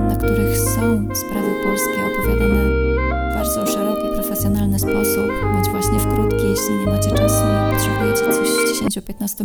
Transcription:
Already playing: fingered electric bass G#1, reed electric piano A#3 C4 D#4 F4
0.22 fingered electric bass G#1, alto saxophone A#4
0.66 alto saxophone C5
0.81 alto saxophone A#4
1.10 alto saxophone C5
1.34 reed electric piano A#3 C4 D#4 G4
1.43 reed electric piano G#4
2.23 fingered electric bass A#1, alto saxophone A#4
2.40 alto saxophone A#4
2.50 fingered electric bass C2, reed electric piano A#3 C4 D#4 G4
2.98 alto saxophone C5
3.12 alto saxophone F5
3.40 alto saxophone D#5
3.65 reed electric piano A#3 C4 D#4 G4
4.39 fingered electric bass G1
4.54 fingered electric bass G1
4.81 fingered electric bass F1, reed electric piano G#3 C4 D#4 G4
4.87 alto saxophone A#4
5.29 alto saxophone C5
5.41 fingered electric bass G1, alto saxophone G#4
5.73 alto saxophone G#4
5.84 fingered electric bass G#1
5.96 reed electric piano G#3 C4 D#4 G#4
6.29 alto saxophone A#4
6.58 alto saxophone C5
6.85 fingered electric bass G1, alto saxophone D#5
7.12 fingered electric bass G#1, horn section D#3 G3 C4 G4, reed electric piano A#3 C4 D#4 G4, string section G4 G5, alto saxophone D#5
7.72 alto saxophone C5
8.01 alto saxophone A#4
8.27 reed electric piano A#3 C4 D#4 G4, string section C5 C6
8.58 alto saxophone A#4
8.84 reed electric piano C#4

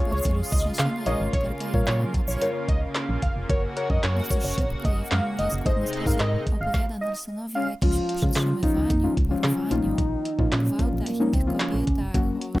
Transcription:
Already playing: analog synth pad C#3 G#3 F4
0.00 synth stab F4 G#4 C#5
0.12 fm bass C#2, analog synth lead C#5
0.25 fm bass F2, kick, closed hi-hat
0.52 fm bass C#2, analog synth lead D#5, kick, closed hi-hat
0.78 fm bass C#3, analog synth lead F5, snare, clap, closed hi-hat
1.06 fm bass A#1, analog synth pad A#3, synth stab F4 A#4 C#5, analog synth lead D#5, closed hi-hat
1.20 fm bass G#1
1.33 fm bass A#1, analog synth lead C#5, kick, closed hi-hat
1.60 closed hi-hat
1.74 fm bass A#2, synth stab F4 A#4 C#5, analog synth lead F5, kick
1.87 fm bass A#2, analog synth lead C#5, snare, clap, closed hi-hat
2.14 kick, closed hi-hat
2.28 fm bass A#1, analog synth lead C#5
2.41 synth stab F4 A#4 C#5, closed hi-hat
2.68 fm bass C#2, analog synth lead D#5, kick, closed hi-hat
2.95 snare, clap, closed hi-hat
3.09 fm bass A#1
3.22 fm bass F#1, analog synth lead F5, kick, closed hi-hat
3.36 fm bass F1
3.49 fm bass F#1, synth stab F#4 A#4 C#5, analog synth pad F#4, analog synth lead C#5, kick, closed hi-hat
3.76 synth stab F#4 A#4 C#5, closed hi-hat
3.90 fm bass F#2, analog synth lead D#5, kick
4.03 fm bass F#2, analog synth lead C#5, snare, clap, closed hi-hat
4.30 synth stab F#4 A#4 C#5, kick, closed hi-hat
4.44 fm bass F#1, analog synth lead C#5
4.58 fm bass A#1, kick, closed hi-hat
4.85 fm bass F#1, analog synth lead D#5, kick, closed hi-hat
5.11 fm bass F#2, analog synth lead F5, snare, clap, closed hi-hat
5.39 fm bass F#1, analog synth lead D#5, closed hi-hat
5.52 fm bass F#1
5.66 fm bass G#1, analog synth pad C3 G#3 D#4, synth stab D#4 G#4 C5, analog synth lead D#5, kick, closed hi-hat
5.93 closed hi-hat
6.06 fm bass G#2, synth stab D#4 G#4 A#4, analog synth lead F5, kick
6.19 fm bass G#2, analog synth lead D#5, snare, clap, closed hi-hat
6.47 kick, closed hi-hat
6.60 fm bass G#1, analog synth lead F5
6.74 kick, snare
7.01 analog synth lead D#5
7.55 soft synth lead C#4, analog synth lead F5
7.82 fm bass C#2, synth stab F3 G#3 C#4 F4, soft synth lead F4, kick, closed hi-hat, crash
8.09 closed hi-hat
8.22 fm bass C#3, synth stab F3 G#3 C#4 F4, kick
8.35 fm bass C#3, soft synth lead F4, snare, clap, closed hi-hat
8.63 synth stab F3 G#3 C#4 F4, soft synth lead D#4, kick, closed hi-hat
8.77 fm bass C#2
8.90 fm bass F2, kick, closed hi-hat
9.03 synth stab F3 G#3 C#4 F4
9.17 fm bass C#2, kick, closed hi-hat
9.30 synth stab F3 G#3 C#4 F4
9.43 fm bass C#3, soft synth lead C#4, snare, clap, closed hi-hat
9.71 fm bass A#1, synth stab F3 A#3 C#4 F4, soft synth lead D#4, closed hi-hat
9.85 fm bass G#1
9.98 fm bass A#1, kick, closed hi-hat
10.25 closed hi-hat
10.39 fm bass A#2, synth stab F3 A#3 C#4 F4, kick
10.52 fm bass A#2, soft synth lead C#4, snare, clap, closed hi-hat
10.79 synth stab F3 A#3 C#4 F4, soft synth lead A#3, kick, closed hi-hat
10.93 fm bass A#1
11.06 soft synth lead A#3, closed hi-hat
11.20 synth stab F3 A#3 C#4 D#4
11.33 fm bass C#2, soft synth lead C4, kick, closed hi-hat
11.47 synth stab F3 A#3 C#4 F4
11.59 soft synth lead C#4, snare, clap, closed hi-hat
11.74 fm bass A#1
11.87 fm bass F#1, kick, closed hi-hat
12.01 fm bass F1
12.14 fm bass F#1, synth stab F#3 A#3 C#4 F#4, kick, closed hi-hat
12.41 closed hi-hat
12.55 fm bass F#2, synth stab F#3 A#3 C#4 F#4, kick

